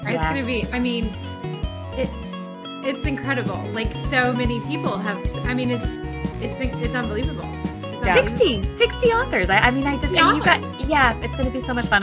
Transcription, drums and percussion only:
0.03 closed hi-hat medium
0.22 kick loud
0.22 closed hi-hat medium
0.42 closed hi-hat medium
0.62 snare medium
0.62 closed hi-hat medium
0.82 closed hi-hat soft
1.03 kick loud
1.03 closed hi-hat medium
1.23 snare soft
1.23 closed hi-hat medium
1.44 closed hi-hat medium
1.63 kick loud
1.63 closed hi-hat medium
1.83 closed hi-hat soft
2.03 snare medium
2.03 closed hi-hat medium
2.23 closed hi-hat medium
3.04 kick loud
3.04 crash loud
3.25 closed hi-hat medium
3.45 snare medium
3.45 closed hi-hat medium
3.65 closed hi-hat medium
3.85 kick loud
3.85 closed hi-hat medium
4.05 kick medium
4.05 closed hi-hat medium
4.25 closed hi-hat medium
4.45 kick loud
4.45 closed hi-hat medium
4.65 snare soft
4.65 closed hi-hat medium
4.85 snare medium
4.85 closed hi-hat medium
5.06 closed hi-hat medium
5.25 kick loud
5.25 closed hi-hat medium
5.45 kick medium
5.45 closed hi-hat medium
5.66 closed hi-hat medium
5.85 kick loud
5.85 closed hi-hat loud
6.05 snare soft
6.05 closed hi-hat medium
6.24 snare medium
6.24 closed hi-hat medium
6.44 closed hi-hat medium
6.64 kick medium
6.64 snare soft
6.64 closed hi-hat medium
6.84 kick medium
6.84 closed hi-hat medium
7.04 closed hi-hat medium
7.24 kick loud
7.24 closed hi-hat medium
7.45 closed hi-hat medium
7.64 snare medium
7.64 closed hi-hat medium
7.84 closed hi-hat medium
8.04 kick loud
8.04 closed hi-hat medium
8.24 kick medium
8.24 closed hi-hat medium
8.36 snare medium
8.55 floor tom medium
8.64 kick loud
8.64 closed hi-hat medium
8.85 snare soft
8.85 closed hi-hat medium
9.04 snare medium
9.04 closed hi-hat medium
9.24 closed hi-hat medium
9.44 kick loud
9.44 closed hi-hat medium
9.63 kick medium
9.63 closed hi-hat medium
9.84 closed hi-hat medium
10.04 kick loud
10.04 closed hi-hat medium
10.25 closed hi-hat medium
10.45 snare medium
10.45 closed hi-hat medium
10.64 closed hi-hat medium
10.83 kick loud
10.83 closed hi-hat medium
11.03 kick medium
11.03 snare soft
11.03 closed hi-hat medium
11.24 closed hi-hat medium
11.43 kick loud
11.43 closed hi-hat medium
11.64 closed hi-hat medium
11.83 snare loud
11.83 closed hi-hat medium

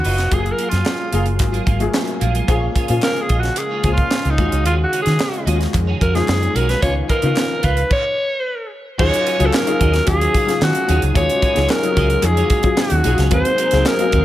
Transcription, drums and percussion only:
0.05 open hi-hat medium
0.18 snare soft
0.18 closed hi-hat soft
0.32 kick loud
0.32 closed hi-hat medium
0.46 closed hi-hat soft
0.58 closed hi-hat medium
0.71 snare soft
0.71 closed hi-hat medium
0.86 snare loud
0.86 clap medium
1.13 closed hi-hat medium
1.26 closed hi-hat soft
1.39 kick medium
1.39 clap medium
1.39 closed hi-hat loud
1.54 closed hi-hat soft
1.67 kick medium
1.67 closed hi-hat medium
1.80 closed hi-hat soft
1.94 snare loud
1.94 clap medium
2.07 closed hi-hat soft
2.21 closed hi-hat medium
2.35 closed hi-hat soft
2.48 kick loud
2.48 closed hi-hat medium
2.76 kick medium
2.76 closed hi-hat medium
2.88 closed hi-hat medium
3.02 snare loud
3.02 clap medium
3.16 closed hi-hat soft
3.29 kick medium
3.29 closed hi-hat medium
3.43 snare soft
3.43 closed hi-hat soft
3.56 clap medium
3.56 closed hi-hat loud
3.84 kick medium
3.84 closed hi-hat medium
3.97 kick medium
3.97 closed hi-hat soft
4.11 snare loud
4.11 clap medium
4.25 closed hi-hat soft
4.38 kick loud
4.38 closed hi-hat medium
4.52 closed hi-hat soft
4.66 closed hi-hat medium
4.93 closed hi-hat medium
5.06 snare soft
5.06 closed hi-hat medium
5.20 snare loud
5.20 clap medium
5.33 closed hi-hat soft
5.47 closed hi-hat medium
5.61 snare soft
5.61 closed hi-hat soft
5.74 kick medium
5.74 clap medium
5.74 closed hi-hat medium
6.01 kick medium
6.01 closed hi-hat medium
6.15 snare soft
6.15 closed hi-hat soft
6.28 snare loud
6.28 clap medium
6.42 closed hi-hat soft
6.56 closed hi-hat medium
6.69 snare soft
6.69 closed hi-hat soft
6.82 kick loud
6.82 closed hi-hat medium
7.09 kick medium
7.09 closed hi-hat medium
7.22 closed hi-hat medium
7.36 snare loud
7.36 clap medium
7.63 kick medium
7.63 closed hi-hat medium
7.77 closed hi-hat soft
7.90 kick loud
7.90 crash medium
8.99 kick loud
8.99 crash loud
9.14 closed hi-hat medium
9.27 closed hi-hat medium
9.40 closed hi-hat medium
9.53 snare loud
9.53 clap medium
9.67 closed hi-hat medium
9.81 kick medium
9.81 closed hi-hat medium
9.93 snare soft
9.93 closed hi-hat soft
10.07 kick loud
10.07 clap medium
10.07 closed hi-hat loud
10.21 closed hi-hat medium
10.34 kick loud
10.34 closed hi-hat medium
10.49 snare soft
10.49 closed hi-hat medium
10.62 snare loud
10.62 clap medium
10.75 closed hi-hat medium
10.89 closed hi-hat medium
11.02 closed hi-hat soft
11.15 kick loud
11.15 closed hi-hat medium
11.29 closed hi-hat medium
11.42 kick medium
11.42 closed hi-hat medium
11.56 snare soft
11.56 closed hi-hat medium
11.69 snare loud
11.69 clap medium
11.83 closed hi-hat medium
11.97 kick medium
11.97 closed hi-hat medium
12.10 closed hi-hat soft
12.23 clap medium
12.23 closed hi-hat medium
12.37 closed hi-hat medium
12.50 kick medium
12.50 closed hi-hat medium
12.63 kick medium
12.63 closed hi-hat soft
12.77 snare loud
12.77 clap medium
12.90 closed hi-hat medium
13.04 closed hi-hat medium
13.18 snare soft
13.18 closed hi-hat soft
13.31 kick loud
13.31 closed hi-hat medium
13.45 closed hi-hat medium
13.58 closed hi-hat medium
13.71 snare soft
13.71 closed hi-hat medium
13.86 snare loud
13.86 clap medium
13.99 closed hi-hat soft
14.12 kick medium
14.12 closed hi-hat medium

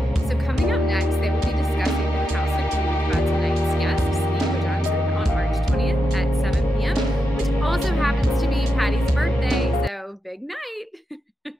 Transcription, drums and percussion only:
0.16 kick loud
0.16 closed hi-hat medium
0.58 kick loud
0.58 closed hi-hat medium
1.01 closed hi-hat soft
1.42 kick medium
1.42 closed hi-hat medium
1.85 snare loud
1.85 closed hi-hat medium
2.29 closed hi-hat medium
2.71 closed hi-hat medium
3.13 kick loud
3.13 closed hi-hat medium
3.56 closed hi-hat soft
3.98 kick medium
3.98 closed hi-hat medium
4.40 snare loud
4.40 closed hi-hat medium
4.84 closed hi-hat medium
5.26 kick medium
5.26 closed hi-hat medium
5.68 kick loud
5.68 closed hi-hat medium
6.11 closed hi-hat soft
6.53 kick medium
6.53 closed hi-hat medium
6.96 snare loud
6.96 closed hi-hat medium
7.39 closed hi-hat medium
7.82 closed hi-hat medium
8.23 kick loud
8.23 closed hi-hat medium
8.66 closed hi-hat soft
9.08 kick medium
9.08 closed hi-hat medium
9.50 snare loud
9.50 closed hi-hat medium

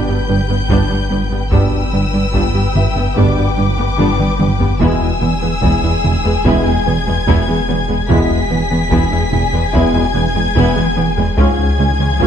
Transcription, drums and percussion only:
0.70 taiko medium
1.52 taiko loud
2.34 taiko medium
2.76 taiko mid medium
3.17 taiko medium
3.99 taiko mid loud
4.20 taiko mid medium
4.40 taiko mid loud
4.61 taiko low medium
4.81 taiko loud
5.63 taiko medium
6.04 taiko mid medium
6.45 taiko medium
7.27 taiko medium
8.10 taiko loud
8.92 taiko medium
9.33 taiko mid medium
9.74 taiko medium
10.56 taiko medium
11.38 taiko loud
12.20 taiko medium

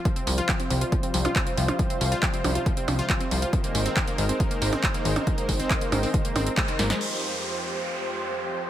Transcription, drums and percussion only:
0.05 kick loud
0.05 closed hi-hat medium
0.16 closed hi-hat medium
0.27 open hi-hat loud
0.38 closed hi-hat medium
0.49 kick loud
0.49 clap loud
0.49 closed hi-hat medium
0.60 closed hi-hat medium
0.70 open hi-hat loud
0.81 closed hi-hat medium
0.92 kick loud
0.92 closed hi-hat medium
1.03 closed hi-hat medium
1.14 open hi-hat loud
1.25 closed hi-hat medium
1.25 percussion blips medium
1.36 kick loud
1.36 clap loud
1.36 closed hi-hat medium
1.47 closed hi-hat medium
1.57 open hi-hat loud
1.68 closed hi-hat medium
1.68 percussion blips medium
1.79 kick loud
1.79 closed hi-hat medium
1.90 closed hi-hat medium
2.01 open hi-hat loud
2.12 closed hi-hat medium
2.23 kick loud
2.23 clap loud
2.23 closed hi-hat medium
2.34 closed hi-hat medium
2.44 open hi-hat loud
2.44 percussion blips medium
2.55 closed hi-hat medium
2.66 kick loud
2.66 closed hi-hat medium
2.77 closed hi-hat medium
2.88 open hi-hat loud
2.88 percussion blips medium
2.99 closed hi-hat medium
3.10 kick loud
3.10 clap loud
3.10 closed hi-hat medium
3.21 closed hi-hat medium
3.31 open hi-hat loud
3.42 closed hi-hat medium
3.53 kick loud
3.53 closed hi-hat medium
3.64 closed hi-hat medium
3.75 open hi-hat loud
3.86 closed hi-hat medium
3.97 kick loud
3.97 clap loud
3.97 closed hi-hat medium
4.08 closed hi-hat medium
4.18 open hi-hat loud
4.29 closed hi-hat medium
4.40 kick loud
4.40 closed hi-hat medium
4.51 closed hi-hat medium
4.62 open hi-hat loud
4.73 closed hi-hat medium
4.73 percussion blips medium
4.83 kick loud
4.83 clap loud
4.83 closed hi-hat medium
4.94 closed hi-hat medium
5.05 open hi-hat loud
5.16 closed hi-hat medium
5.16 percussion blips medium
5.27 kick loud
5.27 closed hi-hat medium
5.38 closed hi-hat medium
5.49 kick medium
5.49 open hi-hat loud
5.60 closed hi-hat medium
5.70 kick loud
5.70 clap loud
5.70 closed hi-hat medium
5.81 closed hi-hat medium
5.92 open hi-hat loud
5.92 percussion blips medium
6.03 open hi-hat medium
6.14 kick loud
6.14 closed hi-hat medium
6.25 closed hi-hat medium
6.36 open hi-hat loud
6.36 percussion blips medium
6.47 closed hi-hat medium
6.57 kick loud
6.57 clap loud
6.57 closed hi-hat medium
6.68 closed hi-hat medium
6.79 snare medium
6.79 open hi-hat loud
6.90 snare medium
6.90 closed hi-hat medium
7.01 crash medium

